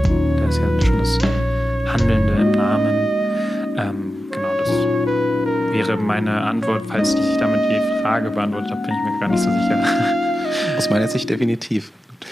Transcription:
<<
  \new Staff \with { instrumentName = "Flugelhorn" } { \time 6/8 \key ees \minor \tempo 4. = 52 des''8 ces''8 bes'8 des''4 des''8 | ees''2 r8 des''8~ | des''8 ces''8 bes'4 r8 des''8 | ees''2 r4 |
f''4. ees''4 r8 | }
  \new Staff \with { instrumentName = "Tine electric piano" } { \time 6/8 \key ees \minor << { r2. | r2. | r2. | r2 ges''8 bes''8 |
r2. | } \\ { <bes, ges des' ees' f'>2. | <aes bes des' ees' f' ges'>2. | <bes, f ges des' ees' f'>2. | <aes bes c' des' ees' ges'>2. |
<ges bes des' ees' f'>2. | } >> }
  \new Staff \with { instrumentName = "Fingered electric bass" } { \clef bass \time 6/8 \key ees \minor ees,4 bes,,4. ges,,8 | r2. | r2. | r2. |
r2. | }
  \new DrumStaff \with { instrumentName = "Drums" } \drummode { \time 6/8 <hh bd>4 <hh bd>8 <hh sn>4 hh8 | r4. r4. | r4. r4. | r4. r4. |
r4. r4. | }
>>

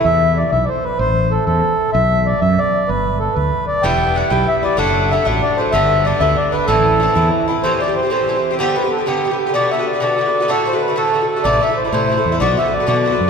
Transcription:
<<
  \new Staff \with { instrumentName = "Accordion" } { \time 6/8 \key a \dorian \tempo 4. = 126 e''4 d''8 e''16. d''32 c''8 b'8 | c''4 a'8 a'4. | e''4 d''8 e''8 d''4 | b'4 a'8 b'4 d''8 |
g''4 fis''8 g''8 e''8 d''8 | fis''4 e''8 fis''8 d''8 c''8 | e''4 d''8 e''8 d''8 b'8 | a'2 r4 |
c''8 d''8 c''8 c''4. | g'8 b'8 a'8 g'4 g'8 | d''8 e''8 d''8 d''4. | a'8 c''8 b'8 a'4 a'8 |
d''8 e''8 c''8 c''4. | d''8 e''8 d''8 d''4. | }
  \new Staff \with { instrumentName = "Bouzouki" } { \time 6/8 \key a \dorian r2. | r2. | r2. | r2. |
<g, g b e'>4 <g, g b e'>8 <g, g b e'>4 <g b e'>8 | <a, fis a d'>4 <a, fis a d'>8 <a, fis a d'>4 <fis a d'>8 | <g, d b d'>4 <g, d b d'>8 <g, d b d'>4 <d b d'>8 | <a, e c' e'>4 <a, e c' e'>8 <a, e c' e'>4 <e c' e'>8 |
<a, e c' g'>8 <a, e c' g'>16 <e c' g'>8 <e c' g'>16 <a, e c' g'>8 <a, e c' g'>16 <e c' g'>8 <e c' g'>16 | <g, d b g'>8 <g, d b g'>16 <d b g'>8 <d b g'>16 <g, d b g'>8 <g, d b g'>16 <d b g'>8 <d b g'>16 | <b, d b fis'>8 <b, d b fis'>16 <d b fis'>8 <d b fis'>16 <b, d b fis'>8 <b, d b fis'>16 <d b fis'>8 <d b fis'>16 | <a, d a fis'>8 <a, d a fis'>16 <d a fis'>8 <d a fis'>16 <a, d a fis'>8 <a, d a fis'>16 <d a fis'>8 <d a fis'>16 |
<c e a e'>8 <c e a e'>16 <e a e'>8 <e a e'>16 <c e a e'>8 <c e a e'>16 <e a e'>8 <e a e'>16 | <b, d b fis'>8 <b, d b fis'>16 <d b fis'>8 <d b fis'>16 <b, d b fis'>8 <b, d b fis'>16 <d b fis'>8 r16 | }
  \new Staff \with { instrumentName = "Fretless electric bass" } { \clef bass \time 6/8 \key a \dorian e,4. b,,8 r4 | a,,4. e,8 r4 | b,,4. fis,8 r4 | g,,4. d,8 r4 |
e,,4. b,,8 r4 | fis,,4. a,,8 r4 | g,,4. d,8 r4 | a,,4. e,8 r4 |
r2. | r2. | r2. | r2. |
a,,8 r4 a,4 e,8 | b,,8 r4 b,4 fis,8 | }
>>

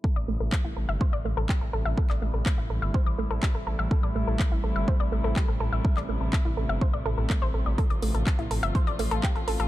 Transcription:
<<
  \new Staff \with { instrumentName = "Synth arpeggio sound" } { \time 4/4 \key a \minor \tempo 4 = 124 a'16 d''16 a16 a'16 a''16 e'16 a'16 e''16 c''16 d''16 a16 a'16 g'16 a'16 a'16 e''16 | a'16 d''16 a16 a'16 a''16 e'16 a'16 e''16 c''16 d''16 a16 a'16 g'16 a'16 a'16 e''16 | a'16 d''16 a16 a'16 a''16 e'16 a'16 e''16 c''16 d''16 a16 a'16 g'16 a'16 a'16 e''16 | a'16 d''16 a16 a'16 a''16 e'16 a'16 e''16 c''16 d''16 a'16 a'16 a16 c''16 a'16 d''16 |
a'16 d''16 a16 a'16 a''16 e'16 a'16 e''16 c''16 d''16 a16 a'16 g'16 a'16 a'16 a'16 | }
  \new Staff \with { instrumentName = "String section" } { \time 4/4 \key a \minor << { <g a e'>1~ | <g a e'>1~ | <g a e'>1~ | <g a e'>1 |
<f a f'>1 | } \\ { c1~ | c1~ | c1~ | c1~ |
c1 | } >> }
  \new Staff \with { instrumentName = "Detuned saw bass" } { \clef bass \time 4/4 \key a \minor r16 a,,16 a,,16 a,,16 r16 a,,16 a,,16 g,,16 r16 a,,16 a,,16 a,,16 r16 a,,16 a,,16 a,,16 | r16 a,,16 a,,16 a,,16 r16 a,,16 a,,16 g,,16 r16 a,,16 a,,16 a,,16 r16 a,,16 a,,16 a,,16 | r16 a,,16 a,,16 a,,16 r16 a,,16 a,,16 g,,16 r16 a,,16 a,,16 a,,16 r16 a,,16 a,,16 a,,16 | r16 a,,16 a,,16 a,,16 r16 a,,16 a,,16 g,,16 r16 a,,16 a,,16 a,,16 r16 a,,16 a,,16 a,,16 |
r16 a,,16 a,,16 a,,16 r16 a,,16 a,,16 g,,16 r16 a,,16 a,,16 a,,16 r16 a,,16 a,,16 a,,16 | }
  \new DrumStaff \with { instrumentName = "Drums" } \drummode { \time 4/4 bd4 <hc bd>4 bd4 <hc bd>4 | bd16 hc8. <hc bd>4 bd4 <hc bd>4 | bd4 <hc bd>4 bd4 <hc bd>4 | bd16 hc8. <hc bd>4 bd4 <hc bd>4 |
<hh bd>16 hh16 hho16 hh16 <hc hh bd>16 hh16 hho16 hh16 <hh bd>16 hh16 hho16 hh16 <hc hh bd>16 hh16 hho16 hh16 | }
>>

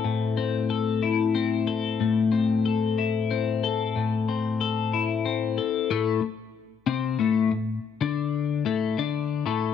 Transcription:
\new Staff \with { instrumentName = "Clean electric guitar" } { \time 6/8 \key a \minor \tempo 4. = 62 <a, c' e' a'>8 c'8 a'8 e'8 c'8 a'8 | a,8 c'8 a'8 e'8 c'8 a'8 | a,8 c'8 a'8 e'8 c'8 a'8 | <a, a>8 r4 <c c'>8 <a, a>8 a,8 |
r16 <d d'>4 <a, a>8 <d d'>8. <a, a>8 | }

